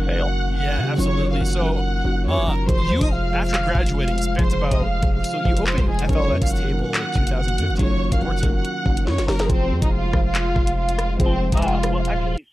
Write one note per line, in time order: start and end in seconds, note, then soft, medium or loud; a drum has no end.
0.00 0.79 F#1 loud
0.00 2.65 D#3 medium
0.00 0.97 F#3 medium
0.00 2.65 A#3 medium
0.00 0.98 C#4 medium
0.00 0.99 D#4 medium
0.00 2.65 F#4 medium
0.00 1.32 A#4 loud
0.00 0.53 F#5 medium
0.04 0.53 F#6 medium
0.56 0.96 F#5 medium
0.56 0.96 F#6 medium
0.77 0.97 C#3 loud
0.97 1.39 F#1 loud
0.97 1.20 F#3 loud
0.97 1.21 C#4 medium
0.97 1.21 D#4 medium
0.97 1.21 F4 loud
0.97 1.29 C#5 medium
0.97 1.30 C#6 medium
1.30 1.53 F#3 medium
1.30 1.53 C#4 medium
1.30 1.54 D#4 medium
1.30 1.54 A#4 medium
1.30 1.40 F5 medium
1.30 1.40 F6 medium
1.41 2.02 F#1 loud
1.41 1.72 F#5 medium
1.41 1.72 F#6 medium
1.61 1.92 F#3 medium
1.61 1.92 C#4 medium
1.61 1.93 D#4 medium
1.61 1.93 A#4 medium
1.74 2.23 F#5 medium
1.74 2.24 F#6 medium
2.03 2.28 F#1 loud
2.03 2.34 F#3 medium
2.03 2.35 C#4 medium
2.03 2.35 D#4 medium
2.03 2.35 F#4 medium
2.26 2.39 F#2 loud
2.26 2.45 C#5 medium
2.26 2.46 C#6 medium
2.37 2.47 F#1 loud
2.47 2.68 F#1 loud
2.47 2.62 F#3 medium
2.47 2.63 C#4 medium
2.47 2.63 D#4 medium
2.47 2.67 A#4 medium
2.47 2.63 A#4 medium
2.47 2.67 A#5 medium
2.67 2.92 F1 loud
2.67 6.06 C3 medium
2.67 3.12 F3 medium
2.67 6.06 G#3 medium
2.67 3.13 F4 medium
2.67 6.06 F4 medium
2.67 3.13 G#4 medium
2.67 2.99 C5 loud
2.67 3.13 C5 loud
2.67 3.00 C6 medium
2.67 kick loud
2.67 closed hi-hat medium
2.90 3.01 F2 loud
3.01 3.72 F1 loud
3.01 3.10 D#5 medium
3.01 3.11 D#6 medium
3.01 kick medium
3.01 closed hi-hat medium
3.11 3.42 F5 medium
3.11 3.42 F6 medium
3.32 3.92 F3 medium
3.32 3.92 F4 medium
3.32 3.93 G#4 medium
3.32 3.93 C5 medium
3.44 3.93 F5 medium
3.44 3.94 F6 medium
3.54 clap loud
3.54 closed hi-hat medium
3.75 4.36 F1 loud
3.75 kick loud
3.86 closed hi-hat medium
3.96 4.36 F5 medium
3.96 4.37 F6 medium
4.08 closed hi-hat medium
4.18 closed hi-hat medium
4.38 4.70 F1 loud
4.38 4.61 F3 loud
4.38 4.61 F4 medium
4.38 4.61 G#4 medium
4.38 4.70 C5 medium
4.38 4.62 C5 loud
4.38 4.70 C6 medium
4.38 kick loud
4.38 closed hi-hat medium
4.70 4.81 F1 loud
4.70 4.93 F3 medium
4.70 4.93 F4 medium
4.70 4.94 G#4 medium
4.70 4.94 C5 medium
4.70 4.80 D#5 medium
4.70 4.81 D#6 medium
4.70 kick medium
4.70 closed hi-hat medium
4.81 5.02 F1 loud
4.81 5.12 F5 medium
4.81 5.13 F6 medium
5.01 5.23 F1 loud
5.01 5.32 F3 medium
5.01 5.33 F4 medium
5.01 5.33 G#4 medium
5.01 5.33 C5 medium
5.01 kick loud
5.01 closed hi-hat medium
5.14 5.63 F5 medium
5.14 5.64 F6 medium
5.24 closed hi-hat medium
5.43 5.77 F1 loud
5.43 5.74 F3 medium
5.43 5.75 F4 medium
5.43 5.75 G#4 medium
5.43 5.76 C5 medium
5.43 kick loud
5.57 closed hi-hat medium
5.66 5.86 C5 medium
5.66 5.86 C6 medium
5.66 clap loud
5.78 5.87 F1 loud
5.78 kick loud
5.78 closed hi-hat medium
5.87 6.08 F1 loud
5.87 6.03 F3 medium
5.87 6.03 F4 medium
5.87 6.07 G#4 medium
5.87 6.04 G#4 medium
5.87 6.04 D#5 medium
5.87 6.08 G#5 medium
5.99 closed hi-hat medium
6.08 6.32 F#1 loud
6.08 9.46 D#3 medium
6.08 6.53 F#3 medium
6.08 9.46 A#3 medium
6.08 6.54 C#4 medium
6.08 6.54 D#4 medium
6.08 9.46 F#4 medium
6.08 6.54 A#4 loud
6.08 6.40 C#5 loud
6.08 6.40 C#6 medium
6.08 kick loud
6.08 closed hi-hat medium
6.30 6.41 F#2 loud
6.42 6.83 F#1 loud
6.42 6.51 F5 medium
6.42 6.51 F6 medium
6.42 kick medium
6.42 closed hi-hat medium
6.52 6.82 F#5 medium
6.52 6.83 F#6 medium
6.71 7.32 F#3 medium
6.71 7.32 C#4 medium
6.71 7.32 D#4 medium
6.71 7.33 A#4 medium
6.85 7.34 F#5 medium
6.85 7.34 F#6 medium
6.94 clap loud
6.94 closed hi-hat medium
7.16 7.60 F#1 loud
7.16 kick loud
7.27 closed hi-hat medium
7.37 7.77 F#5 medium
7.37 7.77 F#6 medium
7.48 closed hi-hat medium
7.58 7.71 F#2 loud
7.58 closed hi-hat medium
7.69 7.79 F#1 loud
7.78 8.11 F#1 loud
7.78 8.01 F#3 loud
7.78 8.01 C#4 medium
7.78 8.02 D#4 medium
7.78 8.02 F4 loud
7.78 8.10 C#5 loud
7.78 8.11 C#6 medium
7.78 kick loud
7.78 closed hi-hat medium
8.11 8.21 F#1 loud
8.11 8.34 F#3 medium
8.11 8.34 C#4 medium
8.11 8.34 D#4 medium
8.11 8.35 A#4 medium
8.11 8.21 F5 medium
8.11 8.21 F6 medium
8.11 kick medium
8.11 closed hi-hat medium
8.22 8.42 F#1 loud
8.22 8.52 F#5 medium
8.22 8.53 F#6 medium
8.42 8.64 F#1 loud
8.42 8.73 F#3 medium
8.42 8.73 C#4 medium
8.42 8.74 D#4 medium
8.42 8.74 A#4 medium
8.42 kick loud
8.42 closed hi-hat medium
8.55 9.04 F#5 medium
8.55 9.04 F#6 medium
8.65 closed hi-hat medium
8.84 9.09 F#1 loud
8.84 9.15 F#3 medium
8.84 9.15 C#4 medium
8.84 9.16 D#4 medium
8.84 9.16 F#4 medium
8.84 kick loud
8.97 closed hi-hat medium
9.07 9.20 F#2 loud
9.07 9.26 C#5 medium
9.07 9.27 C#6 medium
9.07 snare medium
9.18 9.28 F#1 loud
9.18 snare medium
9.18 closed hi-hat medium
9.27 9.49 F#1 loud
9.27 9.43 F#3 medium
9.27 9.43 C#4 medium
9.27 9.44 D#4 medium
9.27 9.47 A#4 medium
9.27 9.44 A#4 medium
9.27 9.48 A#5 medium
9.27 snare medium
9.27 open hi-hat medium
9.39 snare loud
9.39 closed hi-hat medium
9.48 9.72 F1 loud
9.48 12.38 C3 medium
9.48 9.93 F3 medium
9.48 12.38 G#3 medium
9.48 9.80 C4 loud
9.48 9.94 F4 medium
9.48 12.38 F4 medium
9.48 9.94 G#4 medium
9.48 9.94 C5 loud
9.48 9.81 C5 medium
9.48 kick loud
9.48 closed hi-hat medium
9.71 9.82 F2 loud
9.82 10.12 F1 loud
9.82 9.91 D#4 medium
9.82 9.92 D#5 medium
9.82 kick loud
9.82 closed hi-hat medium
9.92 10.23 F4 medium
9.92 10.23 F5 medium
10.13 10.54 F1 loud
10.13 10.73 F3 medium
10.13 10.73 F4 medium
10.13 10.73 G#4 medium
10.13 10.74 C5 medium
10.13 kick loud
10.13 cross-stick medium
10.25 10.74 F4 medium
10.25 10.75 F5 medium
10.35 clap loud
10.35 closed hi-hat medium
10.56 11.17 F1 loud
10.56 kick loud
10.67 closed hi-hat medium
10.77 11.17 F4 medium
10.77 11.18 F5 medium
10.89 closed hi-hat medium
10.99 cross-stick medium
10.99 closed hi-hat medium
11.19 11.51 F1 loud
11.19 11.41 F3 loud
11.19 11.51 C4 loud
11.19 11.42 F4 medium
11.19 11.42 G#4 medium
11.19 11.51 C5 medium
11.19 11.43 C5 loud
11.19 kick loud
11.19 closed hi-hat medium
11.51 11.62 F1 loud
11.51 11.74 F3 medium
11.51 11.61 D#4 medium
11.51 11.74 F4 medium
11.51 11.75 G#4 medium
11.51 11.75 C5 medium
11.51 11.62 D#5 medium
11.51 kick medium
11.51 closed hi-hat medium
11.57 closed hi-hat medium
11.62 12.06 F1 loud
11.62 11.93 F4 medium
11.62 11.93 F5 medium
11.62 closed hi-hat medium
11.68 closed hi-hat soft
11.82 12.13 F3 medium
11.82 12.13 F4 medium
11.82 12.14 G#4 medium
11.82 12.14 C5 medium
11.82 cross-stick medium
11.82 closed hi-hat medium
11.95 12.38 F4 medium
11.95 12.38 F5 medium
12.05 12.33 D#1 loud
12.05 closed hi-hat medium
12.24 12.38 F3 medium
12.24 12.38 F4 medium
12.24 12.38 G#4 medium
12.24 12.38 C5 medium
12.32 12.38 F1 loud